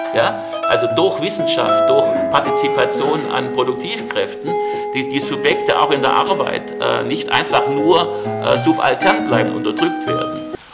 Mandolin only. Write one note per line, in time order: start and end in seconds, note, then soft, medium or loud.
0.00 0.56 G5 medium
0.53 0.62 D#5 medium
0.63 1.67 E5 medium
1.68 2.44 E5 medium
2.45 3.63 D5 medium
8.55 9.02 G5 loud
9.02 9.13 G5 medium
9.13 9.78 F#5 medium
9.78 10.08 G5 medium
10.07 10.55 D#5 medium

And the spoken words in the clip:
Ja? Also durch Wissenschaft, durch Partizipation an Produktivkräften, die, die Subjekte auch in der Arbeit äh, nicht einfach nur äh, subaltern bleiben, unterdrückt werden.